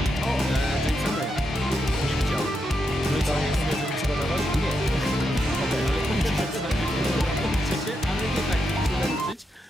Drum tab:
CC |---x----|---x----|---x----|--------|
RD |xxx--xxx|xxx--xxx|xxx--xxx|xxxxxx--|
SD |--o---o-|--o---o-|--o---o-|--o---o-|
FT |--------|--------|--------|-------o|
BD |o--o-o--|o--o-o--|o--o-o--|o--o-o--|

CC |x-------|--------|--------|
RD |-xxxxxxx|xxxxxxxx|xxxxxxxx|
SD |--o---o-|--o---o-|--o---o-|
FT |--------|--------|--------|
BD |o--o-o--|o--o-o--|o--o-o--|